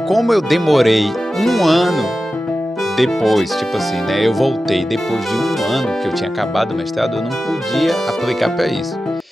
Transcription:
0.00 0.10 E5 medium
0.13 0.37 E3 medium
0.13 0.37 E4 medium
0.13 0.37 E5 medium
0.42 0.66 G3 medium
0.42 0.66 G4 medium
0.42 0.70 G4 medium
0.42 0.67 A4 medium
0.42 0.70 B4 medium
0.71 0.83 E3 medium
0.71 0.84 E4 medium
0.71 0.99 E4 medium
0.71 0.99 A4 medium
0.71 0.84 E5 medium
0.86 1.10 G3 medium
0.86 1.10 G4 medium
0.86 1.11 A4 medium
1.02 1.15 E4 medium
1.02 1.15 G4 medium
1.15 1.39 B3 medium
1.15 1.29 E4 medium
1.15 1.29 G4 medium
1.15 1.39 B4 medium
1.15 1.39 D5 medium
1.30 1.45 F4 medium
1.30 1.45 A4 loud
1.45 1.69 F3 medium
1.45 1.69 F4 medium
1.45 1.72 G4 medium
1.45 1.72 B4 loud
1.45 1.69 F5 medium
1.73 1.85 E3 medium
1.73 1.86 E4 medium
1.73 2.33 A4 medium
1.73 2.32 C5 loud
1.73 1.86 E5 medium
1.88 2.00 G3 medium
1.88 2.00 G4 medium
1.88 2.00 A4 medium
2.02 2.26 E3 medium
2.02 2.27 E4 medium
2.02 2.27 E5 medium
2.33 2.44 E3 medium
2.33 2.45 E4 medium
2.33 2.45 E5 medium
2.47 2.71 E3 medium
2.47 2.71 E4 medium
2.47 2.72 E5 medium
2.77 3.00 G3 medium
2.77 3.00 G4 medium
2.77 3.01 G4 medium
2.77 3.01 A4 medium
2.77 3.00 B4 loud
3.02 3.18 E3 medium
3.02 3.18 E4 medium
3.02 3.20 A4 medium
3.02 3.06 B4 medium
3.02 3.18 E5 medium
3.07 3.21 E4 medium
3.21 3.45 G3 medium
3.21 3.45 G4 medium
3.21 3.35 A4 medium
3.21 3.45 A4 medium
3.21 3.35 C5 loud
3.36 3.42 E4 medium
3.36 3.42 A4 medium
3.50 3.73 B3 medium
3.50 4.63 D4 medium
3.50 4.62 G4 loud
3.50 3.74 B4 medium
3.50 3.74 D5 medium
3.78 4.02 F3 medium
3.78 4.03 F4 medium
3.78 4.03 F5 medium
4.07 4.19 E3 loud
4.07 4.19 E4 loud
4.07 4.20 E5 medium
4.22 4.34 G3 medium
4.22 4.34 G4 medium
4.22 4.34 A4 medium
4.36 4.61 E3 medium
4.36 4.60 E4 medium
4.36 4.61 E5 medium
4.65 4.78 E3 medium
4.65 4.78 E4 medium
4.65 4.78 E5 medium
4.80 5.04 E3 medium
4.80 5.05 E4 medium
4.80 5.05 E5 medium
4.96 5.24 F4 medium
4.96 5.23 A4 medium
5.09 5.34 G3 medium
5.09 5.34 G4 medium
5.09 5.34 A4 medium
5.25 5.53 G4 medium
5.25 5.52 B4 loud
5.39 5.51 E3 medium
5.39 5.51 E4 medium
5.39 5.51 E5 medium
5.53 5.78 G3 medium
5.53 5.78 G4 medium
5.53 5.78 A4 medium
5.53 5.83 A4 medium
5.53 5.82 C5 loud
5.84 6.08 B3 medium
5.84 6.25 D4 medium
5.84 6.25 G4 medium
5.84 6.08 B4 medium
5.84 6.08 D5 medium
6.12 6.36 F3 medium
6.12 6.37 F4 loud
6.12 6.37 F5 medium
6.42 6.54 E3 medium
6.42 6.54 E4 medium
6.42 6.54 E5 medium
6.56 6.68 G3 medium
6.56 6.68 G4 medium
6.56 6.69 A4 medium
6.71 6.95 E3 medium
6.71 6.95 E4 medium
6.71 6.95 E5 medium
7.01 7.13 E3 medium
7.01 7.13 E4 medium
7.01 7.13 E5 medium
7.16 7.39 E3 medium
7.16 7.39 E4 medium
7.16 7.40 E5 medium
7.30 7.58 G4 medium
7.30 7.57 B4 medium
7.44 7.68 G3 medium
7.44 7.69 G4 medium
7.44 7.69 A4 medium
7.59 7.87 A4 medium
7.59 7.86 C5 loud
7.73 7.85 E3 medium
7.73 7.86 E4 medium
7.73 7.86 E5 medium
7.87 8.12 G3 medium
7.87 8.12 G4 medium
7.87 8.13 A4 medium
7.87 8.16 B4 medium
7.87 8.15 D5 loud
8.17 8.41 B3 medium
8.17 8.59 F4 medium
8.17 8.58 A4 medium
8.17 8.42 B4 medium
8.17 8.42 D5 medium
8.46 8.70 F3 loud
8.46 8.70 F4 loud
8.46 8.71 F5 medium
8.75 8.87 E3 loud
8.75 8.88 E4 medium
8.75 8.88 E5 loud
8.91 9.03 G3 medium
8.91 9.03 G4 medium
8.91 9.03 A4 medium
9.06 9.20 E3 medium
9.06 9.20 E4 medium
9.06 9.20 E5 medium

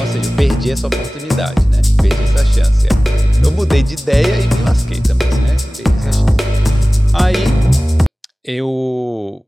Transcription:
0.00 0.98 A#1 medium
0.12 shaker soft
0.23 shaker medium
0.38 kick loud
0.38 shaker soft
0.50 low conga medium
0.50 shaker soft
0.66 shaker soft
0.77 shaker medium
0.92 snare medium
0.92 shaker soft
1.04 shaker soft
1.19 shaker soft
1.30 low conga medium
1.30 shaker medium
1.46 shaker soft
1.57 2.85 G#1 loud
1.57 kick loud
1.57 shaker soft
1.73 shaker soft
1.84 shaker medium
1.99 kick medium
1.99 shaker soft
2.11 snare medium
2.11 low conga medium
2.11 shaker soft
2.26 shaker soft
2.37 shaker medium
2.52 shaker soft
2.64 shaker soft
2.79 shaker soft
2.90 3.44 G#1 medium
2.90 kick loud
2.90 low conga medium
2.90 shaker medium
3.06 snare medium
3.06 shaker soft
3.18 shaker soft
3.33 shaker soft
3.44 3.79 D#2 medium
3.44 shaker medium
3.59 shaker soft
3.70 kick loud
3.70 low conga medium
3.70 shaker soft
3.86 shaker soft
3.97 shaker medium
4.13 5.04 A#1 medium
4.13 shaker soft
4.24 snare medium
4.24 shaker soft
4.40 shaker soft
4.51 low conga medium
4.51 shaker medium
4.67 kick medium
4.67 shaker soft
4.78 shaker soft
4.94 shaker soft
5.05 5.53 B1 medium
5.05 shaker medium
5.20 kick medium
5.20 snare medium
5.20 shaker soft
5.32 low conga medium
5.32 shaker soft
5.47 shaker soft
5.59 shaker medium
5.74 shaker soft
5.86 7.14 G#1 medium
5.86 kick loud
5.86 low conga medium
5.86 shaker soft
6.01 shaker soft
6.12 shaker medium
6.28 kick loud
6.28 shaker soft
6.39 snare medium
6.39 shaker soft
6.54 shaker soft
6.66 low conga medium
6.66 shaker medium
6.81 shaker soft
6.93 shaker soft
7.08 shaker soft
7.19 7.73 G#1 loud
7.19 kick loud
7.19 shaker medium
7.34 snare medium
7.34 shaker soft
7.46 low conga medium
7.46 shaker soft
7.61 shaker soft
7.73 8.06 D#2 medium
7.73 shaker medium
7.88 shaker soft
8.00 kick loud
8.00 shaker soft

